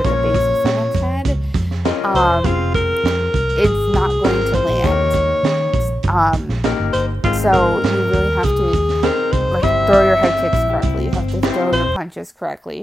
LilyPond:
<<
  \new Staff \with { instrumentName = "Alto saxophone" } { \time 4/4 \key aes \major \tempo 4 = 100 des''2 r4. c''8 | f'8 bes'4. aes'4 bes'8 c''8 | des''2 r4. c''8 | f'8 bes'4. aes'4 bes'8 c''8 |
e''2 r4. c''8 | }
  \new Staff \with { instrumentName = "Grand piano" } { \time 4/4 \key aes \major <bes, des' f' bes' des''>4. r4. <c' des' f' bes' ees''>8 r8 | <c' f' aes' c''>4. r4. <c' f' aes' c''>8 r8 | <ees bes ees' g' a' bes'>4. r4. <bes ees' ges' g' bes'>8 r8 | <aes, c' ees' aes' bes' c''>4. r4. <c' ees' aes' c''>8 r8 |
<g, c' e' g' c''>4. r4. <c' e' g' ces'' c''>8 r8 | }
  \new Staff \with { instrumentName = "Clean electric guitar" } { \time 4/4 \key aes \major r1 | r1 | r1 | r1 |
r4 r16 c'16 <c' e'>16 <e' g'>16 <c' e'>16 c'4. r16 | }
  \new Staff \with { instrumentName = "Fingered electric bass" } { \clef bass \time 4/4 \key aes \major bes,,4 bes,8 f,8 des,8 f,8. r16 des,16 fes,,16 | f,,4 f,8 c,8 aes,,8 c,8 aes,,8. bes,,16 | ees,4 ees8 bes,,8 g,,8 r16 bes,,8 g,,16 g,,8 | aes,,4 aes,8 ees,8 c,8 ees,8. r16 c,16 ges,,16 |
g,,4. bes,,8 c,8 g,,8. r16 bes,,16 e,,16 | }
  \new DrumStaff \with { instrumentName = "Drums" } \drummode { \time 4/4 <hh bd>8 <hh bd>8 <hh sn>8 <hh bd>8 <hh bd>8 <hh bd>16 sn16 <hh sn>8 hh8 | <hh bd>8 <hh bd>8 <hh sn>8 <hh bd>16 hh16 <hh bd>8 <hh bd>16 hh16 <hh sn>16 sn16 <hh bd>8 | <hh bd>8 <hh bd>8 <hh sn>8 <hh bd>8 <hh bd>8 <hh bd>16 sn16 <hh sn>8 hh8 | <hh bd>8 <hh bd>8 <hh sn>8 <hh bd>8 <hh bd>8 <hh bd>16 <hh sn>16 <hh sn>8 <hh bd>8 |
<hh bd>8 <hh bd>8 <hh sn>8 <hh bd>8 <hh bd>8 <hh bd>16 hh16 <hh sn>8 hh8 | }
>>